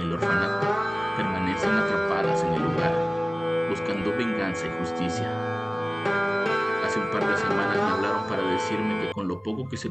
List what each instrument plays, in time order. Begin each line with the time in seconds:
Already playing: tanpura E2 A2 E3
0.16 tanpura A2
0.22 sitar G3
0.62 sitar A3
0.77 tanpura E3
1.40 tanpura E3
1.63 sitar G3
2.02 tanpura E2
2.24 sitar E3
2.56 sitar D3
2.64 tanpura A2
2.78 sitar E3
3.25 tanpura E3
3.88 tanpura E3
4.50 tanpura E2
5.13 tanpura A2
5.73 tanpura E3
6.05 sitar G3
6.36 tanpura E3
6.46 sitar A3
6.99 tanpura E2
7.21 sitar G3
7.38 sitar A3
7.50 sitar G3
7.61 tanpura A2, sitar G3
7.75 sitar A3
8.22 tanpura E3
8.83 tanpura E3